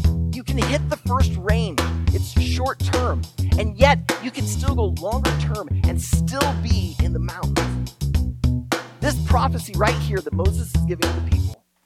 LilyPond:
<<
  \new Staff \with { instrumentName = "Fingered electric bass" } { \clef bass \time 4/4 \key e \lydian \tempo 4 = 104 e,8 r16 cis,16 d,8 r16 fis,16 e,16 r16 e16 r16 e,8 fis,16 r16 | e,8 r16 fis,16 e,8 r16 fis,16 e,16 r16 e16 r8. gis,16 dis,16 | e,8 r16 cis,16 d,8 r16 fis,16 e,16 r16 e16 r16 e,8 fis,16 r16 | b,,8 r16 cis,16 b,,8 r16 cis,16 b,,16 r16 b,16 r8. b,,16 dis,16 |
e,8 r16 cis,16 d,8 r16 fis,16 e,16 r16 e16 r16 e,8 fis,16 r16 | }
  \new DrumStaff \with { instrumentName = "Drums" } \drummode { \time 4/4 <hh bd>8 hh16 hh16 <hc hh sn>8 hh16 hh16 <hh bd>8 <hh bd>8 <hc hh sn>8 <hho bd>8 | <hh bd>8 hh16 hh16 <hc hh sn>8 hh16 hh16 <hh bd>8 <hh bd>8 <hc hh sn>8 hho8 | <hh bd>8 hh16 hh16 <hc hh sn>8 hh8 <hh bd>8 <hh bd>8 <hc hh sn>8 <hho bd>8 | <hh bd>8 hh16 hh16 <hc hh sn>8 hh16 hh16 <hh bd>8 <hh bd>8 <hc hh sn>8 hho8 |
<hh bd>8 hh16 hh16 <hc hh sn>8 hh8 <hh bd>8 <hh bd>8 <hc hh sn>8 <hho bd>8 | }
>>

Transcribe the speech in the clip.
You can hit the first range, it's short term. And yet, you can still go longer term and still be in the mountains. This prophecy right here that Moses is giving to the people,